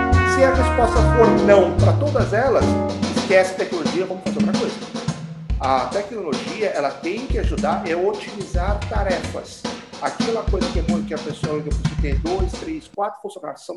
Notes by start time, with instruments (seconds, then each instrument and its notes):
Already playing: upright bass D#2, grand piano C#4 F5, trumpet F#4, muted trumpet F#4
0.12 upright bass F2, muted trumpet F#4, trumpet F#4, snare, hi-hat pedal
0.40 trumpet F4, muted trumpet F4, snare
0.54 upright bass D#2, trumpet D#4, muted trumpet D#4, brush sweep, snare
0.81 trumpet F4, muted trumpet F4, kick
0.95 upright bass C#2, trumpet D#4, muted trumpet D#4, snare, hi-hat pedal
1.22 grand piano G#3 B3 D#4 F4, snare
1.36 upright bass F2, grand piano G#3 B3 D#4 F4, brush sweep, snare
1.78 upright bass G#2, snare, hi-hat pedal
2.06 snare
2.19 upright bass A#2, brush sweep, snare
2.46 muted upright bass stroke
2.60 upright bass F#2, grand piano F#3 G#3 D4 G#4, snare, hi-hat pedal
2.88 snare
3.02 snare
3.16 snare
3.30 snare
3.44 snare, hi-hat pedal
3.58 snare
3.71 snare
3.85 snare
4.26 hi-hat pedal, high tom
4.39 high tom
4.53 snare
4.67 snare
4.81 snare
4.94 snare
5.07 hi-hat pedal, mid tom
5.50 kick
5.63 floor tom
5.77 snare
5.91 snare, hi-hat pedal
6.32 snare
6.46 snare
6.60 snare
6.74 hi-hat pedal
6.89 snare
7.02 snare
7.16 snare
7.30 kick
7.44 kick
7.57 hi-hat pedal, high tom
7.71 high tom
7.85 snare
8.13 snare
8.27 snare
8.40 hi-hat pedal, mid tom
8.54 kick
8.68 kick
8.81 floor tom
8.96 kick
9.09 snare
9.23 floor tom, hi-hat pedal
9.64 snare
9.92 snare
10.05 snare, hi-hat pedal
10.20 snare
10.48 kick
10.61 snare
10.75 kick
10.88 hi-hat pedal, high tom
11.16 snare
11.30 mid tom
11.43 mid tom
11.70 kick, hi-hat pedal
11.85 mid tom
11.99 kick
12.12 kick
12.25 snare
12.39 kick
12.53 snare, hi-hat pedal